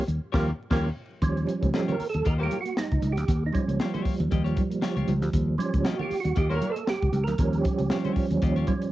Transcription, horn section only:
0.33 0.46 F4 loud
0.33 0.46 G4 medium
0.33 0.46 A#4 medium
0.71 0.85 F4 medium
0.71 0.85 G4 loud
0.71 0.85 A#4 medium
2.39 2.56 F4 medium
2.39 2.56 G4 loud
2.39 2.56 A#4 loud
6.51 6.82 G4 medium
6.51 6.82 A#4 medium
6.51 6.82 C#5 loud

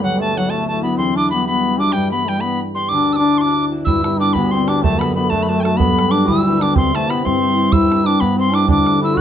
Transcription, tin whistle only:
0.03 0.19 F#5 medium
0.21 0.39 A5 medium
0.38 0.51 F#5 medium
0.50 0.67 A5 medium
0.68 0.82 A5 medium
0.83 0.97 B5 medium
0.98 1.15 C6 loud
1.17 1.30 D6 medium
1.30 1.45 B5 medium
1.47 1.78 B5 medium
1.79 1.94 D6 medium
1.92 2.11 G5 medium
2.11 2.30 B5 medium
2.28 2.42 G5 medium
2.41 2.60 B5 medium
2.75 2.90 C6 medium
2.89 3.14 D6 loud
3.13 3.39 D6 medium
3.13 3.17 E6 medium
3.38 3.42 C6 medium
3.38 3.65 D6 medium
3.85 4.17 E6 medium
4.20 4.35 D6 medium
4.33 4.53 B5 medium
4.51 4.70 C6 medium
4.68 4.82 D6 medium
4.83 5.01 A5 loud
4.99 5.15 B5 medium
5.16 5.31 B5 medium
5.30 5.44 A5 medium
5.43 5.50 B5 medium
5.49 5.62 A5 medium
5.60 5.64 G5 medium
5.60 5.79 A5 medium
5.77 6.13 B5 loud
6.11 6.29 D6 medium
6.27 6.64 E6 medium
6.62 6.76 D6 medium
6.77 6.97 C6 loud
6.95 7.11 A5 medium
7.10 7.27 B5 medium
7.25 7.74 C6 medium
7.72 8.08 E6 loud
8.06 8.22 D6 medium
8.20 8.38 B5 medium
8.39 8.56 C6 medium
8.55 8.69 D6 medium
8.71 9.01 D6 loud
9.04 9.19 E6 loud

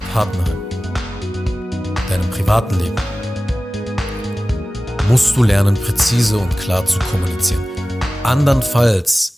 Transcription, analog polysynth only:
0.00 0.43 F#3 medium
0.00 0.43 A#3 medium
0.00 0.43 C#4 medium
0.00 0.43 A#4 loud
0.46 0.81 F#3 medium
0.46 0.81 B3 medium
0.46 0.81 D#4 medium
0.46 0.81 B4 loud
0.84 1.69 F#3 medium
0.84 1.69 B3 medium
0.84 1.69 D#4 medium
0.84 1.69 B4 medium
1.72 2.45 F#3 medium
1.72 2.45 B3 medium
1.72 2.45 D#4 medium
1.72 2.45 B4 loud
2.48 2.82 G#2 medium
2.48 2.82 G#3 medium
2.48 2.82 B3 medium
2.48 2.82 D#4 medium
2.48 2.82 G#4 loud
2.85 3.71 G#2 medium
2.85 3.71 G#3 medium
2.85 3.71 B3 medium
2.85 3.71 D#4 medium
2.85 3.71 B4 medium
3.74 4.46 G#2 medium
3.74 4.46 G#3 medium
3.74 4.46 B3 medium
3.74 4.46 D#4 medium
3.74 4.46 G#4 loud
4.49 4.84 F#3 medium
4.49 4.84 A#3 medium
4.49 4.84 D#4 medium
4.49 4.84 A#4 loud
4.87 5.72 F#3 medium
4.87 5.72 A#3 medium
4.87 5.72 D#4 medium
4.87 5.72 A#4 medium
5.75 6.04 F#3 medium
5.75 6.04 A#3 medium
5.75 6.04 D#4 medium
5.75 6.04 A#4 loud
6.13 6.23 F#3 medium
6.13 6.23 A#3 medium
6.13 6.23 D#4 medium
6.13 6.23 A#4 loud
6.26 6.48 F#3 loud
6.26 6.48 A#3 medium
6.26 6.48 D#4 medium
6.26 6.48 A#4 loud
6.51 6.86 F#3 medium
6.51 6.86 A#3 medium
6.51 6.86 C#4 medium
6.51 6.86 A#4 medium
6.89 7.74 F#3 medium
6.89 7.74 A#3 medium
6.89 7.74 C#4 medium
6.89 7.74 A#4 medium
7.77 8.50 F#3 medium
7.77 8.50 A#3 medium
7.77 8.50 C#4 medium
7.77 8.50 A#4 loud
8.53 8.87 F#3 medium
8.53 8.87 B3 medium
8.53 8.87 D#4 medium
8.53 8.87 B4 medium

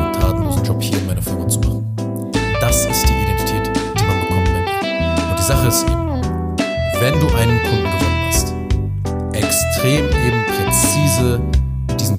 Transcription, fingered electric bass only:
0.21 0.57 A1 loud
0.57 0.88 A2 medium
1.11 1.25 A1 medium
1.28 muted fingered electric bass stroke soft
1.46 2.24 A2 loud
2.34 2.97 A1 medium
3.04 3.40 C2 loud
3.40 3.88 A1 medium
3.94 4.09 A1 medium
4.30 4.61 F#2 medium
5.00 5.46 E2 medium
5.52 5.69 F#1 loud
5.87 6.24 E1 loud
6.23 6.54 E2 medium
6.77 6.92 E1 loud
7.12 7.90 E2 medium
7.99 8.63 E1 medium
8.71 9.06 G1 loud
9.06 9.54 E1 medium
9.60 9.75 E1 medium
9.96 10.27 D2 medium
10.67 10.82 B1 medium
10.84 11.00 G2 medium
11.02 11.17 F#2 medium
11.19 11.36 E2 medium
11.37 11.53 D2 medium
11.54 11.92 C2 loud
11.90 12.15 C3 medium

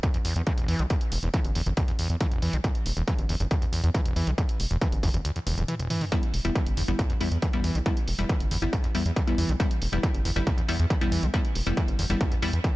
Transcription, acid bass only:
0.03 0.09 D2 loud
0.14 0.18 E2 medium
0.25 0.34 E2 medium
0.36 0.42 E2 medium
0.47 0.53 E3 loud
0.58 0.67 E1 medium
0.68 0.81 E3 medium
0.79 0.83 D3 loud
0.90 0.96 E2 medium
1.23 1.29 E2 medium
1.34 1.40 E3 loud
1.55 1.62 E2 medium
1.66 1.70 E2 loud
1.77 1.83 D2 loud
1.88 1.92 E2 medium
1.99 2.08 E2 medium
2.10 2.16 E2 medium
2.21 2.27 E3 loud
2.32 2.40 E1 medium
2.42 2.55 E3 medium
2.53 2.57 D3 loud
2.64 2.70 E2 medium
2.97 3.03 E2 medium
3.08 3.14 E3 loud
3.29 3.35 E2 medium
3.40 3.44 E2 loud
3.51 3.57 D2 loud
3.62 3.66 E2 medium
3.73 3.82 E2 medium
3.84 3.90 E2 medium
3.94 4.01 E3 loud
4.05 4.14 E1 medium
4.16 4.29 E3 medium
4.27 4.31 D3 loud
4.38 4.44 E2 medium
4.71 4.77 E2 medium
4.81 4.88 E3 loud
5.03 5.09 E2 medium
5.14 5.18 E2 loud
5.25 5.31 D2 loud
5.36 5.40 E2 medium
5.47 5.56 E2 medium
5.58 5.64 E2 medium
5.68 5.75 E3 loud
5.79 5.88 E1 medium
5.90 6.03 E3 medium
6.01 6.05 D3 loud
6.12 6.18 E2 medium
6.45 6.51 E2 medium
6.55 6.61 E3 loud
6.77 6.83 E2 medium
6.88 6.92 E2 loud
6.99 7.05 D2 loud
7.10 7.13 E2 medium
7.21 7.30 E2 medium
7.31 7.37 E2 medium
7.42 7.48 E3 loud
7.53 7.62 E1 medium
7.64 7.76 E3 medium
7.75 7.79 D3 loud
7.86 7.92 E2 medium
8.19 8.25 E2 medium
8.29 8.35 E3 loud
8.51 8.57 E2 medium
8.62 8.66 E2 loud
8.73 8.79 D2 loud
8.84 8.87 E2 medium
8.95 9.04 E2 medium
9.06 9.12 E2 medium
9.16 9.22 E3 loud
9.27 9.36 E1 medium
9.38 9.50 E3 medium
9.49 9.53 D3 loud
9.60 9.66 E2 medium
9.92 9.98 E2 medium
10.03 10.09 E3 loud
10.25 10.31 E2 medium
10.36 10.40 E2 loud
10.47 10.53 D2 loud
10.58 10.61 E2 medium
10.69 10.78 E2 medium
10.79 10.85 E2 medium
10.90 10.96 E3 loud
11.01 11.10 E1 medium
11.12 11.24 E3 medium
11.23 11.26 D3 loud
11.34 11.40 E2 medium
11.66 11.72 E2 medium
11.77 11.83 E3 loud
11.99 12.05 E2 medium
12.10 12.13 E2 loud
12.21 12.27 D2 loud
12.31 12.35 E2 medium
12.42 12.51 E2 medium
12.53 12.59 E2 medium
12.64 12.70 E3 loud

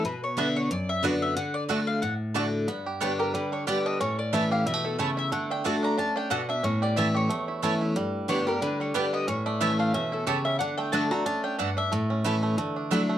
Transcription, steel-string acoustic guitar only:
0.05 0.68 B2 medium
0.37 0.69 D3 medium
0.37 0.69 B3 medium
0.37 0.69 D4 medium
0.37 0.70 F#4 medium
0.71 1.34 F#2 loud
1.03 1.35 D3 medium
1.03 1.35 B3 medium
1.03 1.36 D4 medium
1.03 1.36 F#4 loud
1.37 1.68 D3 medium
1.69 2.01 D3 medium
1.69 2.01 A3 medium
1.69 2.01 D4 medium
1.69 2.02 F#4 medium
2.03 2.66 A2 medium
2.35 2.67 D3 medium
2.35 2.67 A3 medium
2.35 2.67 D4 medium
2.35 2.67 F#4 loud
2.68 3.31 G2 medium
3.01 3.33 D3 medium
3.01 3.33 G3 loud
3.01 3.33 B3 medium
3.01 3.33 G4 loud
3.35 3.66 D3 medium
3.67 3.99 D3 medium
3.67 3.99 G3 medium
3.67 3.99 B3 medium
3.67 4.00 G4 loud
4.01 4.63 A2 medium
4.33 4.65 E3 medium
4.33 4.65 A3 medium
4.33 4.65 C#4 loud
4.33 4.66 E4 loud
4.67 4.98 B2 medium
5.00 5.31 C#3 medium
5.32 5.64 D3 medium
5.65 5.96 D3 medium
5.65 5.97 A3 loud
5.65 5.97 D4 loud
5.65 5.97 F#4 loud
5.99 6.30 C#4 medium
6.31 6.62 B2 medium
6.64 7.27 A2 medium
6.97 7.28 E3 medium
6.97 7.29 A3 medium
6.97 7.29 C#4 medium
6.97 7.29 E4 medium
7.30 7.93 E2 medium
7.63 7.94 E3 medium
7.63 7.95 A3 medium
7.63 7.95 C#4 medium
7.63 7.95 E4 medium
7.96 8.59 G2 medium
8.28 8.46 D3 medium
8.28 8.46 G3 medium
8.28 8.47 B3 loud
8.28 8.46 G4 medium
8.47 8.62 B3 soft
8.47 8.61 G4 medium
8.62 8.93 D3 loud
8.94 9.26 D3 medium
8.94 9.26 G3 medium
8.94 9.27 B3 medium
8.94 9.27 G4 loud
9.28 9.91 A2 medium
9.61 9.92 E3 medium
9.61 9.93 A3 medium
9.61 9.93 C#4 loud
9.61 9.93 E4 medium
9.94 10.26 B2 medium
10.27 10.59 C#3 loud
10.60 10.91 D3 medium
10.93 11.10 D3 loud
10.93 11.11 A3 medium
10.93 11.11 D4 medium
10.93 11.10 F#4 medium
11.11 11.26 D4 medium
11.11 11.25 F#4 medium
11.26 11.58 C#4 medium
11.59 11.91 G2 medium
11.92 12.55 A2 medium
12.24 12.56 E3 medium
12.24 12.57 A3 medium
12.24 12.57 C#4 loud
12.24 12.57 E4 loud
12.58 13.18 D3 medium
12.91 13.18 F#3 medium
12.91 13.18 A3 medium
12.91 13.18 D4 loud
12.91 13.18 E4 loud

